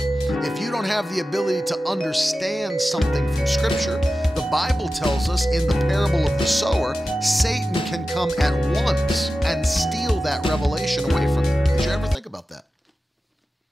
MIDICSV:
0, 0, Header, 1, 6, 480
1, 0, Start_track
1, 0, Key_signature, 4, "minor"
1, 0, Tempo, 674157
1, 227, Time_signature, 4, 2, 24, 8
1, 8651, End_track
2, 0, Start_track
2, 0, Title_t, "Vibraphone"
2, 0, Program_c, 0, 11
2, 0, Note_on_c, 0, 71, 100
2, 215, Note_off_c, 0, 71, 0
2, 954, Note_on_c, 0, 71, 80
2, 1429, Note_on_c, 0, 75, 98
2, 1445, Note_off_c, 0, 71, 0
2, 1662, Note_on_c, 0, 73, 80
2, 1675, Note_off_c, 0, 75, 0
2, 1923, Note_on_c, 0, 71, 90
2, 2033, Note_off_c, 0, 73, 0
2, 2366, Note_off_c, 0, 71, 0
2, 2405, Note_on_c, 0, 73, 92
2, 2890, Note_off_c, 0, 73, 0
2, 2890, Note_on_c, 0, 75, 94
2, 3103, Note_off_c, 0, 75, 0
2, 3130, Note_on_c, 0, 78, 98
2, 3852, Note_on_c, 0, 71, 94
2, 3860, Note_off_c, 0, 78, 0
2, 4320, Note_on_c, 0, 73, 93
2, 4333, Note_off_c, 0, 71, 0
2, 4765, Note_off_c, 0, 73, 0
2, 4804, Note_on_c, 0, 75, 98
2, 5037, Note_on_c, 0, 78, 96
2, 5042, Note_off_c, 0, 75, 0
2, 5761, Note_on_c, 0, 71, 90
2, 5774, Note_off_c, 0, 78, 0
2, 6205, Note_off_c, 0, 71, 0
2, 6239, Note_on_c, 0, 73, 90
2, 6724, Note_on_c, 0, 75, 93
2, 6727, Note_off_c, 0, 73, 0
2, 6963, Note_off_c, 0, 75, 0
2, 6969, Note_on_c, 0, 78, 101
2, 7682, Note_on_c, 0, 71, 85
2, 7699, Note_off_c, 0, 78, 0
2, 8164, Note_on_c, 0, 73, 84
2, 8169, Note_off_c, 0, 71, 0
2, 8316, Note_off_c, 0, 73, 0
2, 8322, Note_on_c, 0, 71, 86
2, 8355, Note_off_c, 0, 71, 0
2, 8391, Note_on_c, 0, 75, 89
2, 8636, Note_off_c, 0, 75, 0
2, 8651, End_track
3, 0, Start_track
3, 0, Title_t, "Upright piano"
3, 0, Program_c, 1, 0
3, 0, Note_on_c, 1, 51, 72
3, 0, Note_on_c, 1, 56, 66
3, 0, Note_on_c, 1, 61, 66
3, 0, Note_on_c, 1, 66, 65
3, 0, Note_on_c, 1, 68, 78
3, 182, Note_off_c, 1, 51, 0
3, 190, Note_off_c, 1, 56, 0
3, 196, Note_off_c, 1, 61, 0
3, 203, Note_off_c, 1, 66, 0
3, 206, Note_on_c, 1, 51, 60
3, 211, Note_off_c, 1, 68, 0
3, 224, Note_on_c, 1, 56, 57
3, 239, Note_on_c, 1, 61, 58
3, 252, Note_on_c, 1, 66, 55
3, 263, Note_on_c, 1, 70, 53
3, 305, Note_off_c, 1, 70, 0
3, 311, Note_on_c, 1, 71, 69
3, 2108, Note_off_c, 1, 51, 0
3, 2117, Note_off_c, 1, 56, 0
3, 2119, Note_on_c, 1, 51, 64
3, 2124, Note_off_c, 1, 61, 0
3, 2131, Note_off_c, 1, 66, 0
3, 2139, Note_on_c, 1, 56, 55
3, 2150, Note_on_c, 1, 61, 57
3, 2161, Note_off_c, 1, 71, 0
3, 2165, Note_on_c, 1, 66, 57
3, 2179, Note_on_c, 1, 70, 53
3, 2223, Note_off_c, 1, 70, 0
3, 2225, Note_on_c, 1, 71, 70
3, 4025, Note_off_c, 1, 51, 0
3, 4035, Note_off_c, 1, 56, 0
3, 4040, Note_off_c, 1, 61, 0
3, 4045, Note_on_c, 1, 51, 63
3, 4047, Note_off_c, 1, 66, 0
3, 4058, Note_on_c, 1, 56, 57
3, 4072, Note_on_c, 1, 61, 56
3, 4077, Note_off_c, 1, 71, 0
3, 4085, Note_on_c, 1, 66, 58
3, 4098, Note_on_c, 1, 71, 69
3, 5948, Note_off_c, 1, 51, 0
3, 5954, Note_off_c, 1, 56, 0
3, 5961, Note_off_c, 1, 61, 0
3, 5964, Note_on_c, 1, 51, 65
3, 5968, Note_off_c, 1, 66, 0
3, 5974, Note_off_c, 1, 71, 0
3, 5977, Note_on_c, 1, 56, 60
3, 5989, Note_on_c, 1, 61, 58
3, 6007, Note_on_c, 1, 66, 62
3, 6020, Note_on_c, 1, 73, 68
3, 7867, Note_off_c, 1, 51, 0
3, 7874, Note_off_c, 1, 56, 0
3, 7879, Note_off_c, 1, 61, 0
3, 7883, Note_on_c, 1, 52, 66
3, 7888, Note_off_c, 1, 66, 0
3, 7895, Note_off_c, 1, 73, 0
3, 7896, Note_on_c, 1, 56, 58
3, 7909, Note_on_c, 1, 61, 63
3, 7924, Note_on_c, 1, 66, 61
3, 7940, Note_on_c, 1, 68, 74
3, 8651, Note_off_c, 1, 52, 0
3, 8651, Note_off_c, 1, 56, 0
3, 8651, Note_off_c, 1, 61, 0
3, 8651, Note_off_c, 1, 66, 0
3, 8651, Note_off_c, 1, 68, 0
3, 8651, End_track
4, 0, Start_track
4, 0, Title_t, "Upright bass"
4, 0, Program_c, 2, 32
4, 0, Note_on_c, 2, 37, 88
4, 209, Note_off_c, 2, 37, 0
4, 2150, Note_on_c, 2, 37, 105
4, 2605, Note_off_c, 2, 37, 0
4, 2632, Note_on_c, 2, 39, 94
4, 3086, Note_off_c, 2, 39, 0
4, 3105, Note_on_c, 2, 40, 85
4, 3482, Note_off_c, 2, 40, 0
4, 3587, Note_on_c, 2, 35, 94
4, 4043, Note_off_c, 2, 35, 0
4, 4067, Note_on_c, 2, 37, 108
4, 4523, Note_off_c, 2, 37, 0
4, 4548, Note_on_c, 2, 39, 93
4, 5004, Note_off_c, 2, 39, 0
4, 5024, Note_on_c, 2, 44, 84
4, 5481, Note_off_c, 2, 44, 0
4, 5509, Note_on_c, 2, 40, 85
4, 5884, Note_off_c, 2, 40, 0
4, 5988, Note_on_c, 2, 37, 113
4, 6443, Note_off_c, 2, 37, 0
4, 6462, Note_on_c, 2, 39, 100
4, 6921, Note_off_c, 2, 39, 0
4, 6947, Note_on_c, 2, 40, 107
4, 7403, Note_off_c, 2, 40, 0
4, 7430, Note_on_c, 2, 35, 87
4, 7884, Note_off_c, 2, 35, 0
4, 7910, Note_on_c, 2, 37, 112
4, 8364, Note_off_c, 2, 37, 0
4, 8383, Note_on_c, 2, 30, 90
4, 8651, Note_off_c, 2, 30, 0
4, 8651, End_track
5, 0, Start_track
5, 0, Title_t, "Muted upright bass strokes"
5, 3502, Note_on_c, 9, 29, 49
5, 3574, Note_off_c, 9, 29, 0
5, 5905, Note_on_c, 9, 29, 46
5, 5976, Note_off_c, 9, 29, 0
5, 8651, End_track
6, 0, Start_track
6, 0, Title_t, "Drums"
6, 144, Note_on_c, 9, 42, 55
6, 215, Note_off_c, 9, 42, 0
6, 2148, Note_on_c, 9, 36, 110
6, 2149, Note_on_c, 9, 42, 87
6, 2219, Note_off_c, 9, 36, 0
6, 2220, Note_off_c, 9, 42, 0
6, 2388, Note_on_c, 9, 42, 68
6, 2460, Note_off_c, 9, 42, 0
6, 2550, Note_on_c, 9, 42, 59
6, 2621, Note_off_c, 9, 42, 0
6, 2629, Note_on_c, 9, 42, 86
6, 2639, Note_on_c, 9, 38, 104
6, 2701, Note_off_c, 9, 42, 0
6, 2710, Note_off_c, 9, 38, 0
6, 2782, Note_on_c, 9, 42, 36
6, 2854, Note_off_c, 9, 42, 0
6, 2867, Note_on_c, 9, 36, 82
6, 2870, Note_on_c, 9, 42, 72
6, 2938, Note_off_c, 9, 36, 0
6, 2941, Note_off_c, 9, 42, 0
6, 3020, Note_on_c, 9, 42, 60
6, 3023, Note_on_c, 9, 36, 90
6, 3092, Note_off_c, 9, 42, 0
6, 3094, Note_off_c, 9, 36, 0
6, 3106, Note_on_c, 9, 42, 88
6, 3177, Note_off_c, 9, 42, 0
6, 3263, Note_on_c, 9, 42, 33
6, 3334, Note_off_c, 9, 42, 0
6, 3339, Note_on_c, 9, 42, 63
6, 3345, Note_on_c, 9, 36, 95
6, 3411, Note_off_c, 9, 42, 0
6, 3417, Note_off_c, 9, 36, 0
6, 3499, Note_on_c, 9, 42, 48
6, 3570, Note_off_c, 9, 42, 0
6, 3586, Note_on_c, 9, 42, 86
6, 3595, Note_on_c, 9, 38, 107
6, 3657, Note_off_c, 9, 42, 0
6, 3666, Note_off_c, 9, 38, 0
6, 3741, Note_on_c, 9, 36, 78
6, 3741, Note_on_c, 9, 42, 33
6, 3812, Note_off_c, 9, 36, 0
6, 3812, Note_off_c, 9, 42, 0
6, 3826, Note_on_c, 9, 42, 76
6, 3897, Note_off_c, 9, 42, 0
6, 3981, Note_on_c, 9, 42, 57
6, 4052, Note_off_c, 9, 42, 0
6, 4067, Note_on_c, 9, 36, 113
6, 4068, Note_on_c, 9, 42, 90
6, 4138, Note_off_c, 9, 36, 0
6, 4139, Note_off_c, 9, 42, 0
6, 4223, Note_on_c, 9, 42, 36
6, 4294, Note_off_c, 9, 42, 0
6, 4310, Note_on_c, 9, 42, 69
6, 4381, Note_off_c, 9, 42, 0
6, 4461, Note_on_c, 9, 36, 93
6, 4469, Note_on_c, 9, 42, 55
6, 4532, Note_off_c, 9, 36, 0
6, 4541, Note_off_c, 9, 42, 0
6, 4549, Note_on_c, 9, 42, 83
6, 4559, Note_on_c, 9, 38, 115
6, 4620, Note_off_c, 9, 42, 0
6, 4630, Note_off_c, 9, 38, 0
6, 4788, Note_on_c, 9, 36, 87
6, 4789, Note_on_c, 9, 42, 73
6, 4859, Note_off_c, 9, 36, 0
6, 4860, Note_off_c, 9, 42, 0
6, 4945, Note_on_c, 9, 42, 63
6, 5016, Note_off_c, 9, 42, 0
6, 5029, Note_on_c, 9, 42, 90
6, 5101, Note_off_c, 9, 42, 0
6, 5190, Note_on_c, 9, 42, 32
6, 5262, Note_off_c, 9, 42, 0
6, 5268, Note_on_c, 9, 36, 95
6, 5268, Note_on_c, 9, 42, 61
6, 5339, Note_off_c, 9, 42, 0
6, 5340, Note_off_c, 9, 36, 0
6, 5425, Note_on_c, 9, 42, 48
6, 5496, Note_off_c, 9, 42, 0
6, 5511, Note_on_c, 9, 42, 88
6, 5520, Note_on_c, 9, 38, 110
6, 5582, Note_off_c, 9, 42, 0
6, 5591, Note_off_c, 9, 38, 0
6, 5750, Note_on_c, 9, 42, 79
6, 5821, Note_off_c, 9, 42, 0
6, 5904, Note_on_c, 9, 42, 57
6, 5976, Note_off_c, 9, 42, 0
6, 5986, Note_on_c, 9, 36, 112
6, 5986, Note_on_c, 9, 42, 88
6, 6057, Note_off_c, 9, 42, 0
6, 6058, Note_off_c, 9, 36, 0
6, 6142, Note_on_c, 9, 42, 34
6, 6213, Note_off_c, 9, 42, 0
6, 6226, Note_on_c, 9, 42, 72
6, 6297, Note_off_c, 9, 42, 0
6, 6385, Note_on_c, 9, 42, 58
6, 6456, Note_off_c, 9, 42, 0
6, 6468, Note_on_c, 9, 42, 88
6, 6478, Note_on_c, 9, 38, 112
6, 6540, Note_off_c, 9, 42, 0
6, 6549, Note_off_c, 9, 38, 0
6, 6620, Note_on_c, 9, 42, 36
6, 6691, Note_off_c, 9, 42, 0
6, 6707, Note_on_c, 9, 36, 81
6, 6707, Note_on_c, 9, 42, 78
6, 6778, Note_off_c, 9, 36, 0
6, 6778, Note_off_c, 9, 42, 0
6, 6859, Note_on_c, 9, 42, 66
6, 6862, Note_on_c, 9, 36, 92
6, 6930, Note_off_c, 9, 42, 0
6, 6933, Note_off_c, 9, 36, 0
6, 6947, Note_on_c, 9, 42, 90
6, 7018, Note_off_c, 9, 42, 0
6, 7103, Note_on_c, 9, 42, 34
6, 7174, Note_off_c, 9, 42, 0
6, 7183, Note_on_c, 9, 42, 65
6, 7187, Note_on_c, 9, 36, 88
6, 7254, Note_off_c, 9, 42, 0
6, 7258, Note_off_c, 9, 36, 0
6, 7342, Note_on_c, 9, 42, 45
6, 7413, Note_off_c, 9, 42, 0
6, 7429, Note_on_c, 9, 42, 81
6, 7438, Note_on_c, 9, 38, 111
6, 7500, Note_off_c, 9, 42, 0
6, 7509, Note_off_c, 9, 38, 0
6, 7582, Note_on_c, 9, 36, 87
6, 7653, Note_off_c, 9, 36, 0
6, 7667, Note_on_c, 9, 42, 84
6, 7739, Note_off_c, 9, 42, 0
6, 7822, Note_on_c, 9, 42, 57
6, 7894, Note_off_c, 9, 42, 0
6, 7906, Note_on_c, 9, 36, 110
6, 7907, Note_on_c, 9, 42, 86
6, 7977, Note_off_c, 9, 36, 0
6, 7978, Note_off_c, 9, 42, 0
6, 8146, Note_on_c, 9, 42, 69
6, 8217, Note_off_c, 9, 42, 0
6, 8299, Note_on_c, 9, 36, 94
6, 8301, Note_on_c, 9, 42, 58
6, 8371, Note_off_c, 9, 36, 0
6, 8373, Note_off_c, 9, 42, 0
6, 8385, Note_on_c, 9, 42, 79
6, 8395, Note_on_c, 9, 38, 109
6, 8457, Note_off_c, 9, 42, 0
6, 8466, Note_off_c, 9, 38, 0
6, 8624, Note_on_c, 9, 42, 71
6, 8626, Note_on_c, 9, 36, 84
6, 8651, Note_off_c, 9, 36, 0
6, 8651, Note_off_c, 9, 42, 0
6, 8651, End_track
0, 0, End_of_file